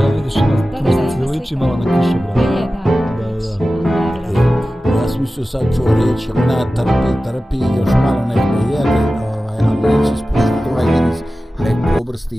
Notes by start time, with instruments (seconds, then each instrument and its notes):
0.35 double bass G#1, grand piano G#1 G#2 E3 G#3 B3 G#4, string section B3 E4 G#4
0.86 double bass F2, grand piano F2 F3 G3 C4 G4, string section C4 F4 G4
1.61 double bass C2, grand piano C2 C3 F3 G3 C4 G4, string section C4 F4 G4
1.85 grand piano F2 F3 G3 C4 G4, double bass F2, string section C4 F4 G4
2.35 double bass C2, grand piano C2 C3 F3 G3 C4 G4, string section C4 F4 G4
2.85 double bass E2, grand piano E2 E3 A3 C4 A4, string section C4 E4 A4
3.60 double bass E2, grand piano E2 E3 A3 C4 A4, string section C4 E4 A4
3.85 grand piano E2 E3 G#3 B3 G#4, double bass E2, string section B3 E4 G#4
4.34 grand piano B1 B2 E3 G#3 B3 G#4, double bass B1, string section B3 E4 G#4
4.84 grand piano A1 A2 E3 B3 C4 A4, double bass A1, string section B3 C4 A4
5.60 grand piano E1 E2 E3 B3 C4 A4, double bass E1, string section B3 C4 A4
5.85 double bass A1, grand piano A1 A2 E3 B3 C4 A4, string section B3 C4 A4
6.35 double bass E1, grand piano E1 E2 E3 B3 C4 A4, string section B3 C4 A4
6.61 double bass A#1
6.67 grand piano A1
6.73 grand piano A#1
6.80 grand piano B1
6.86 double bass C2, grand piano C2 C3 E3 G3 C4 G4, string section C4 E4 G4
7.60 grand piano G1 G2 E3 G3 C4 G4, double bass G1, string section C4 E4 G4
7.86 grand piano C2 C3 E3 G3 C4 G4, double bass C2, string section C4 E4 G4
8.35 double bass G1, grand piano G1 G2 E3 G3 C4 G4, string section C4 E4 G4
8.61 double bass C2
8.66 grand piano B1
8.73 grand piano C2
8.79 grand piano C#2
8.84 grand piano D2 D3 A3 C4 F4, double bass D2, string section C4 D4 F4
9.58 grand piano A1 A2 D3 A3 C4 F4, double bass A1, string section C4 D4 F4
9.83 grand piano D2 D3 A3 C4 F4, double bass D2, string section C4 D4 F4
10.34 double bass A1, grand piano A1 A2 D3 A3 C4 F4, string section C4 D4 F4
10.60 double bass D2
10.65 grand piano C#2
10.71 grand piano D2
10.77 grand piano D#2
10.82 grand piano E2 E3 G#3 B3 G#4, double bass E2, string section B3 E4 G#4
11.58 grand piano B1 B2 E3 G#3 B3 G#4, double bass B1, string section B3 E4 G#4
11.83 grand piano E2 E3 G#3 B3 G#4, double bass E2, string section B3 E4 G#4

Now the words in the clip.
Evo vidiš, ima. Da, da, da, ima liči malo na kišobran. Pa je, da. Da, liči, da. Ali e, neverovatno. ja sam mislio sad ću reći, ona trpi, trpi još malo nek me jede, ovaj, ali neće ispuštiti ovaj miris, nek pobrsti